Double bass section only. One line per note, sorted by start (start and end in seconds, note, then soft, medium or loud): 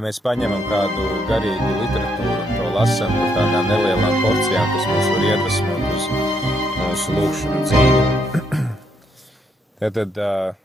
0.37 0.45 C2 soft
0.67 0.75 C2 soft
0.97 1.05 C2 soft
1.28 1.36 C2 soft
1.58 1.66 C2 soft
1.89 1.97 C2 soft
2.19 2.27 A#1 medium
2.49 2.57 A#1 medium
2.78 2.86 A#1 soft
3.08 3.16 G#1 medium
3.38 3.46 G#1 medium
3.67 3.75 G#1 medium
3.95 4.03 G#1 medium
4.27 4.35 G#1 medium
4.57 4.65 G#1 medium
4.87 4.95 G1 medium
5.17 5.25 G1 medium
5.47 5.55 G1 medium
5.80 5.88 C2 soft
6.11 6.19 C2 soft
6.44 6.52 C2 soft
6.76 6.84 C2 soft
7.08 7.16 C2 soft
7.40 7.48 C2 soft
7.72 8.06 C2 medium